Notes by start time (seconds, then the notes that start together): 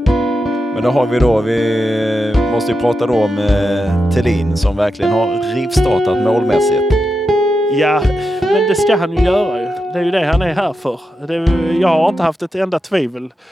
0.06 G2 B3 D4 F4, kick
0.46 D4
0.82 F4
1.20 D3, kick
1.57 D4
2.34 G2 B3 D4 F4, kick
2.72 D4
3.13 D4
3.49 G2, kick
3.87 F2
4.25 E2
4.61 D2, kick
5.03 F4
5.76 D3 F#4, kick
6.14 C4
6.52 G#4
6.90 D2 A4, kick
7.29 G#4
8.02 D3 F#4, kick
8.42 A4
8.78 G#4
9.17 D2 F#4, kick
10.33 D3, kick
11.47 D2 F#3 C4, kick